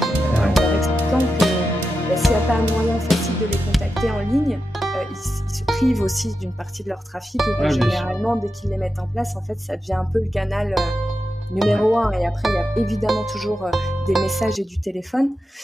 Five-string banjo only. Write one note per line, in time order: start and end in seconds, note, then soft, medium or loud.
0.02 0.57 C5 medium
0.57 1.41 D#5 loud
1.42 3.50 D#5 medium
3.96 4.74 G4 medium
4.75 4.81 G#4 soft
4.82 5.68 G4 medium
5.68 7.39 A#4 medium
7.39 7.80 D5 medium
7.81 10.31 D5 medium
10.77 11.61 C5 medium
11.61 12.42 D#5 medium
12.45 13.09 D5 medium
13.09 13.72 C5 medium
13.73 14.14 C5 medium
14.15 14.55 C5 medium